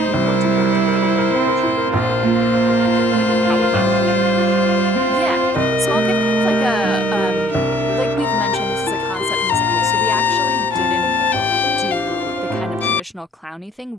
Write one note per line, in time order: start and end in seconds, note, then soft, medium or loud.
0.00 0.13 C2 medium
0.00 0.12 A3 loud
0.00 0.13 C4 medium
0.00 0.13 D#4 medium
0.00 0.13 C5 medium
0.00 1.88 C5 medium
0.11 1.90 C2 medium
0.11 1.32 G3 loud
0.11 1.92 E4 loud
0.28 0.50 A#4 medium
0.44 0.66 E4 medium
0.57 0.80 A#4 medium
0.73 0.96 C5 medium
0.88 1.12 A#4 medium
1.02 1.27 E4 medium
1.19 1.42 A#4 medium
1.33 1.91 C4 loud
1.33 1.57 C4 medium
1.49 1.72 A#4 medium
1.63 1.86 E4 medium
1.78 1.92 A#4 medium
1.93 3.70 A#1 medium
1.93 5.54 F4 medium
1.93 5.55 C5 loud
2.09 2.32 A#4 medium
2.22 3.15 A#3 loud
2.22 2.48 F4 medium
2.41 2.63 A#4 medium
2.54 2.78 C5 medium
2.69 2.93 A#4 medium
2.83 3.07 F4 medium
2.99 3.23 A#4 medium
3.13 3.73 A3 loud
3.13 3.37 C4 medium
3.29 3.53 A#4 medium
3.44 3.67 F4 medium
3.59 3.74 A#4 medium
3.73 5.54 A1 medium
3.73 4.97 G3 loud
3.86 4.11 C5 medium
4.02 4.27 F4 medium
4.17 4.42 C5 medium
4.32 4.58 F4 medium
4.48 4.74 C5 medium
4.64 4.90 F4 medium
4.79 5.05 C5 medium
4.96 5.21 C4 medium
4.96 5.57 C4 loud
5.12 5.36 C5 medium
5.26 5.51 F4 medium
5.42 5.57 C5 medium
5.56 7.48 C2 medium
5.56 9.25 A#4 medium
5.56 7.49 D#5 medium
5.72 5.97 A#4 medium
5.88 6.83 A3 loud
5.88 6.12 G4 medium
6.02 6.27 A#4 medium
6.18 6.43 D#5 medium
6.33 6.59 A#4 medium
6.51 6.76 G4 medium
6.66 6.92 A#4 medium
6.82 7.52 G3 medium
6.82 7.10 D#4 medium
7.01 7.29 A#4 medium
7.17 7.45 G4 medium
7.37 7.53 A#4 medium
7.52 9.47 C2 medium
7.52 8.19 D4 medium
7.52 8.12 E5 medium
7.71 7.97 A#4 soft
7.89 8.14 G4 soft
8.05 8.30 A#4 soft
8.18 9.17 C4 medium
8.18 8.47 E5 medium
8.18 8.55 A#5 medium
8.38 8.63 A#4 soft
8.52 8.78 G4 medium
8.52 8.88 G5 medium
8.70 8.95 A#4 medium
8.86 9.12 E4 medium
8.86 9.16 A5 medium
9.03 9.28 A#4 soft
9.17 9.45 G4 medium
9.17 9.51 C6 medium
9.36 9.51 A#4 soft
9.49 11.30 A#1 medium
9.49 9.83 D4 medium
9.49 10.15 F4 medium
9.49 10.72 A#5 medium
9.68 9.92 F4 soft
9.81 10.06 C4 soft
9.81 10.14 C4 medium
9.97 10.45 C5 soft
10.13 10.43 A#3 medium
10.13 10.73 G4 medium
10.28 10.52 F4 soft
10.43 10.75 A#3 medium
10.43 10.67 C4 soft
10.59 10.83 C5 soft
10.73 10.98 F2 soft
10.73 11.05 C4 medium
10.73 11.35 F4 medium
10.73 11.33 A5 medium
10.88 11.12 F4 soft
11.03 11.34 A#3 medium
11.03 11.27 C4 soft
11.20 11.34 C5 medium
11.32 13.00 A1 medium
11.32 11.62 C4 medium
11.32 11.92 G4 medium
11.32 11.92 G5 medium
11.48 11.71 F4 soft
11.63 11.86 C4 soft
11.63 12.54 D4 medium
11.78 12.26 C5 soft
11.90 12.22 G4 medium
11.90 12.52 F5 medium
12.07 12.31 F4 soft
12.22 12.47 C4 soft
12.22 12.55 F4 medium
12.37 12.62 C5 soft
12.50 12.76 A2 medium
12.50 12.84 C4 medium
12.50 13.00 G4 medium
12.67 12.92 F4 soft
12.82 13.00 A#3 medium
12.82 13.00 C4 soft
12.82 13.00 D6 medium
12.96 13.00 C5 soft